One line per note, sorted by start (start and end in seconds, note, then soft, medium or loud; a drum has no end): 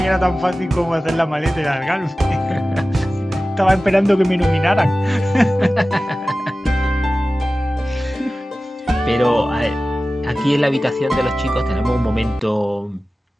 0.00 0.32 C2 medium
0.00 0.71 C3 medium
0.00 0.70 C4 medium
0.00 0.73 D4 medium
0.00 0.71 E4 medium
0.00 0.73 G4 medium
0.00 1.41 F#5 medium
0.53 cajon slap medium
0.71 1.45 C4 medium
0.71 1.47 D4 medium
0.71 1.45 E4 medium
0.71 1.48 G4 medium
0.71 cajon bass medium
1.09 cajon slap medium
1.44 2.19 C4 medium
1.44 2.21 D4 medium
1.44 2.20 E4 medium
1.44 1.83 G5 medium
1.44 cajon bass loud
1.48 2.21 G4 medium
1.64 cajon slap medium
1.82 2.21 A5 medium
1.82 cajon slap soft
2.02 cajon slap soft
2.18 3.65 G2 medium
2.18 2.95 C3 medium
2.18 2.93 C4 medium
2.18 2.95 D4 medium
2.18 2.94 E4 medium
2.18 2.95 G4 medium
2.18 3.64 G5 medium
2.18 cajon bass medium
2.18 cajon slap medium
2.39 cajon slap soft
2.58 cajon slap soft
2.76 cajon slap medium
2.94 3.32 C4 medium
2.94 3.32 D4 medium
2.94 3.32 E4 medium
2.94 3.31 G4 medium
2.94 cajon bass medium
3.32 3.69 D4 soft
3.32 3.68 E4 soft
3.32 3.69 G4 medium
3.32 cajon slap medium
3.68 4.06 C4 medium
3.68 4.06 D4 medium
3.68 4.06 E4 medium
3.68 4.05 G4 medium
3.68 cajon bass medium
3.88 cajon bass soft
4.05 4.43 D4 soft
4.05 4.44 E4 soft
4.05 4.43 G4 soft
4.05 cajon slap medium
4.25 cajon slap medium
4.42 5.88 G2 loud
4.42 5.17 G2 medium
4.42 5.17 D3 medium
4.42 5.17 G3 medium
4.42 5.18 D4 medium
4.42 5.18 G4 medium
4.42 6.73 B4 medium
4.42 5.18 B4 medium
4.42 4.77 G5 loud
4.79 5.50 A5 loud
5.17 5.90 G3 medium
5.17 5.92 D4 medium
5.17 5.91 G4 medium
5.17 5.93 B4 medium
5.91 6.65 G3 medium
5.91 6.66 D4 medium
5.91 6.66 G4 medium
5.91 6.26 B5 medium
6.28 7.05 C6 loud
6.65 8.10 C2 medium
6.65 7.40 C3 medium
6.65 7.39 G3 medium
6.65 7.40 C4 medium
6.65 7.41 D4 medium
6.65 8.89 C5 medium
6.65 7.41 C5 medium
7.04 7.42 A5 medium
7.40 7.77 G3 medium
7.40 7.78 C4 medium
7.40 7.77 D4 medium
7.40 7.76 C5 medium
7.40 8.11 G5 medium
7.77 8.13 C4 soft
7.77 8.14 D4 medium
7.77 8.14 C5 medium
8.14 8.51 G3 medium
8.14 8.52 C4 medium
8.14 8.52 D4 medium
8.14 8.50 C5 medium
8.51 8.89 C4 soft
8.51 8.88 D4 soft
8.51 8.89 C5 soft
8.88 10.33 D2 loud
8.88 9.63 D3 medium
8.88 9.61 A3 medium
8.88 9.63 D4 medium
8.88 9.62 F#4 loud
8.88 9.63 A4 medium
8.88 10.38 D5 loud
8.88 9.26 F#5 loud
9.25 9.95 A5 loud
9.62 10.36 A3 medium
9.62 10.37 D4 medium
9.62 10.37 F#4 medium
9.62 10.38 A4 medium
10.36 10.74 A3 medium
10.36 10.75 D4 medium
10.36 10.74 F#4 medium
10.36 10.73 A4 medium
10.36 11.19 C5 loud
10.36 11.07 B5 medium
10.74 11.11 D4 soft
10.74 11.12 F#4 soft
10.74 11.11 A4 medium
11.10 12.39 C2 loud
11.10 11.86 C3 medium
11.10 11.85 G3 medium
11.10 11.85 C4 medium
11.10 11.86 D4 medium
11.10 11.87 G4 medium
11.10 12.39 E5 loud
11.10 11.49 C6 loud
11.47 11.82 D6 loud
11.85 12.23 G3 medium
11.85 12.23 C4 medium
11.85 12.22 D4 medium
11.85 12.22 G4 medium
11.85 12.39 C6 medium
12.23 12.39 C4 soft
12.23 12.39 D4 soft
12.23 12.39 G4 medium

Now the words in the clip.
que era tan fácil como hacer la maleta y largarme. Estaba esperando que me nominaran. Pero a aquí en la habitación de los chicos tenemos un momento